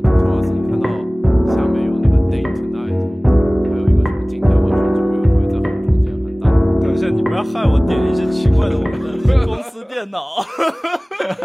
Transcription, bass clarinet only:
0.05 F#2
0.68 A2
1.25 E2
2.05 F#2
2.85 F#2
3.25 E2
3.88 E2
4.44 F#2
5.25 G2
6.45 F#2
7.08 A2
7.65 E2
8.46 F#2
9.25 F#2

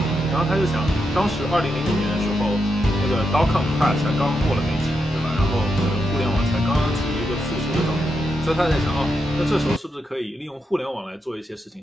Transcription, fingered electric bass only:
Already playing: D#1
0.88 D1
1.87 G#1
2.84 G1
3.43 D1
4.41 D#1
5.39 G1
6.37 A#1
6.75 D1
7.73 D#1
8.71 D1
9.69 G#1

